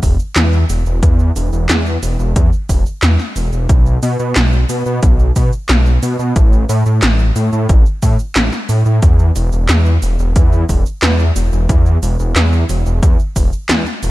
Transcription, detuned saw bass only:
0.03 0.17 E1 medium
0.36 0.64 E2 loud
0.69 0.84 E1 loud
0.86 1.00 E1 loud
1.03 1.31 E2 loud
1.36 1.50 E1 loud
1.53 1.67 E1 loud
1.69 1.98 E2 medium
2.03 2.17 E1 medium
2.19 2.33 E1 loud
2.36 2.50 E2 loud
2.69 2.84 E1 loud
3.03 3.17 E2 loud
3.36 3.50 E1 medium
3.53 3.67 E1 medium
3.69 3.98 B1 loud
4.03 4.17 B2 loud
4.19 4.34 B2 loud
4.36 4.64 B1 medium
4.69 4.83 B2 medium
4.86 5.00 B2 loud
5.03 5.31 B1 loud
5.36 5.50 B2 medium
5.69 5.98 B1 loud
6.03 6.17 B2 loud
6.19 6.33 B2 loud
6.36 6.64 A1 loud
6.69 6.83 A2 loud
6.86 7.00 A2 loud
7.02 7.31 A1 medium
7.36 7.50 A2 medium
7.52 7.67 A2 loud
7.69 7.83 A1 loud
8.03 8.17 A2 medium
8.36 8.50 A1 loud
8.69 8.83 A2 medium
8.86 9.00 A2 loud
9.03 9.31 E2 loud
9.36 9.50 E1 loud
9.52 9.67 E1 loud
9.69 9.98 E2 medium
10.02 10.17 E1 medium
10.19 10.33 E1 loud
10.36 10.64 E2 loud
10.69 10.83 E1 medium
11.02 11.31 E2 medium
11.36 11.50 E1 medium
11.52 11.67 E1 loud
11.69 11.98 E2 loud
12.02 12.17 E1 loud
12.19 12.33 E1 loud
12.36 12.64 E2 medium
12.69 12.84 E1 medium
12.86 13.00 E1 loud
13.03 13.17 E2 loud
13.36 13.50 E1 medium
13.69 13.83 E2 loud
14.03 14.10 E1 medium

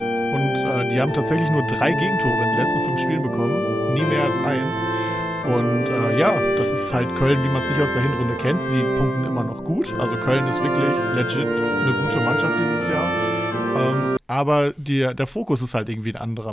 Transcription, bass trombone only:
0.00 0.35 A#2 medium
0.36 0.71 C3 medium
0.72 1.10 A#2 medium
1.08 1.45 A2 medium
1.45 1.80 A2 medium
1.81 2.16 C#3 medium
2.17 2.55 A2 medium
2.53 2.88 D3 medium
2.89 3.24 C3 medium
3.25 3.61 A#2 medium
3.62 3.97 A2 medium
3.98 4.34 A2 medium
4.34 4.70 C3 medium
4.70 5.17 A2 medium
5.44 5.81 A#2 medium
5.80 6.16 C3 medium
6.16 6.53 A#2 medium
6.54 6.92 G2 medium
6.91 8.39 F2 medium
8.39 9.48 C3 medium
9.87 10.21 A2 medium
10.24 10.62 D3 medium
10.61 10.97 C3 medium
10.97 11.33 A2 medium
11.34 11.69 A#2 medium
11.71 12.08 G2 medium
12.07 12.43 A2 medium
12.43 12.79 A#2 medium
12.79 13.18 F2 medium
13.16 13.52 A2 medium
13.53 13.91 A#2 medium
13.89 14.17 C3 medium

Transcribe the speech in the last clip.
Und äh, die haben tatsächlich nur drei Gegentore in den letzten fünf Spielen bekommen, nie mehr als eins. Und äh, ja, das ist halt Köln, wie man es nicht aus der Hinrunde kennt. Sie punkten immer noch gut. Also Köln ist wirklich legit eine gute Mannschaft dieses Jahr. Ähm, aber die, der Fokus ist halt irgendwie ein anderer.